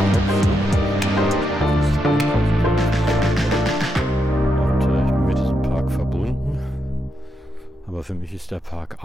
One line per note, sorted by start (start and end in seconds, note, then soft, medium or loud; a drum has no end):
0.00 1.33 G2 medium
0.00 1.59 C3 medium
0.00 1.59 G3 medium
0.00 1.59 A#3 medium
0.00 3.92 D4 medium
0.00 1.59 D#4 loud
0.00 downlifter medium
0.14 kick medium
0.14 closed hi-hat medium
0.28 0.49 D#4 medium
0.28 0.49 G4 medium
0.28 0.49 A#4 medium
0.28 0.49 C5 medium
0.43 kick medium
0.43 closed hi-hat medium
0.72 0.93 D#4 medium
0.72 0.93 G4 medium
0.72 0.93 A#4 medium
0.72 0.94 D5 medium
0.72 kick medium
0.72 closed hi-hat medium
1.02 finger snap loud
1.02 closed hi-hat medium
1.16 1.37 D#4 medium
1.16 1.37 G4 medium
1.16 1.38 A#4 medium
1.16 1.38 C5 medium
1.31 closed hi-hat medium
1.61 1.97 D2 loud
1.61 3.94 F3 medium
1.61 3.94 A3 medium
1.61 1.82 D4 medium
1.61 1.82 F4 medium
1.61 1.82 A4 medium
1.61 1.82 D5 medium
2.05 2.29 D3 medium
2.05 2.33 D4 medium
2.05 2.33 F4 medium
2.05 2.33 A4 medium
2.05 2.33 D5 medium
2.20 finger snap loud
2.34 3.68 A1 medium
2.64 2.85 D4 medium
2.64 2.85 F4 medium
2.64 2.85 A4 medium
2.64 2.85 C5 medium
2.79 snare medium
2.93 snare soft
3.07 3.28 D4 medium
3.07 3.28 F4 medium
3.07 3.29 A4 medium
3.07 3.29 D5 medium
3.07 snare medium
3.23 snare medium
3.37 snare medium
3.52 3.73 D4 medium
3.52 3.73 F4 medium
3.52 3.73 A4 medium
3.52 3.73 D5 medium
3.52 snare medium
3.67 snare medium
3.82 snare medium
3.94 7.07 C2 medium
3.94 7.07 C3 medium
3.94 7.08 G3 medium
3.94 7.08 A#3 medium
3.94 7.76 D#4 medium
3.94 7.07 D#4 medium
3.94 7.77 G4 medium
3.94 7.78 A#4 medium
3.94 7.08 D5 medium
3.94 kick loud
3.94 clap medium
3.98 7.78 C5 medium